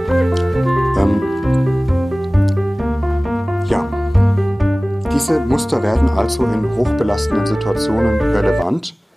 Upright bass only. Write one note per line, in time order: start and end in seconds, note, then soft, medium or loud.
0.08 0.49 F2 medium
0.53 0.94 C2 medium
0.98 1.40 F2 medium
1.43 1.85 C2 medium
1.88 2.30 F2 medium
2.34 2.75 G2 medium
2.79 3.20 D2 medium
3.24 3.65 G2 medium
3.68 4.10 D2 medium
4.14 4.56 G2 medium
4.60 5.01 G2 medium
5.05 5.46 D2 medium
5.50 5.91 G2 medium
5.95 6.36 D2 medium
6.40 6.81 A1 medium
6.85 7.26 D2 medium
7.30 7.71 A1 medium
7.75 8.16 D2 medium
8.21 8.61 A1 medium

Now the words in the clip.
Ähm, ja, diese Muster werden also in hochbelastenden Situationen relevant